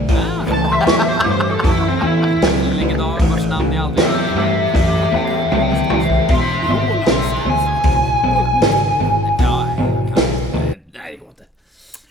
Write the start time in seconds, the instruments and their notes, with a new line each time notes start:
0.09 picked electric bass A1, overdriven electric guitar A2 E3, kick, open hi-hat
0.47 picked electric bass C#2, overdriven electric guitar A2 E3
0.52 lead electric guitar A5
0.73 lead electric guitar E5
0.86 picked electric bass E2, overdriven electric guitar A2 F#3, lead electric guitar E5, snare, open hi-hat
1.09 lead electric guitar C5
1.25 picked electric bass G2, overdriven electric guitar A2 E3
1.31 lead electric guitar C5
1.51 lead electric guitar A4
1.64 picked electric bass F#2, overdriven electric guitar A2 E3, kick, open hi-hat
1.69 lead electric guitar E4
1.88 lead electric guitar C4
2.02 picked electric bass E2, overdriven electric guitar A2 E3
2.07 lead electric guitar E4
2.41 picked electric bass C#2, overdriven electric guitar A2 F#3, snare, open hi-hat
2.80 picked electric bass C#2, overdriven electric guitar A2 E3
3.19 picked electric bass A1, overdriven electric guitar A2 E3, kick, open hi-hat
3.57 picked electric bass C#2, overdriven electric guitar A2 E3
3.96 picked electric bass E2, overdriven electric guitar A2 F#3, lead electric guitar G4 E5, snare, open hi-hat
4.35 picked electric bass G2, overdriven electric guitar A2 E3, lead electric guitar G4
4.39 lead electric guitar E5
4.74 picked electric bass F#2, overdriven electric guitar A2 E3, lead electric guitar G4 E5, kick, open hi-hat
5.12 picked electric bass E2, overdriven electric guitar A2 E3, lead electric guitar E5
5.16 lead electric guitar G5
5.52 picked electric bass C#2, overdriven electric guitar A2 F#3, lead electric guitar E5 G5, high tom
5.72 mid tom
5.90 picked electric bass C#2, overdriven electric guitar A2 E3, lead electric guitar E5, mid tom
5.94 lead electric guitar G5
6.10 kick
6.29 picked electric bass E1, overdriven electric guitar E2 B2, lead electric guitar E5 C6, kick, open hi-hat
6.68 picked electric bass G#1, overdriven electric guitar E2 B2, lead electric guitar E5 C6
7.06 picked electric bass B1, overdriven electric guitar E2 C#3, lead electric guitar E5 C6, snare, open hi-hat
7.45 picked electric bass D2, overdriven electric guitar E2 B2
7.50 lead electric guitar G#5
7.84 picked electric bass C#2, overdriven electric guitar E2 B2, kick, open hi-hat
8.23 picked electric bass B1, overdriven electric guitar E2 B2
8.61 picked electric bass G#1, overdriven electric guitar E2 C#3, snare, open hi-hat
9.00 picked electric bass G#1, overdriven electric guitar E2 B2
9.39 picked electric bass E1, overdriven electric guitar E2 B2, kick, open hi-hat
9.78 picked electric bass G#1, overdriven electric guitar E2 B2
10.16 picked electric bass B1, overdriven electric guitar E2 C#3, snare, open hi-hat
10.54 picked electric bass D2, overdriven electric guitar E2 B2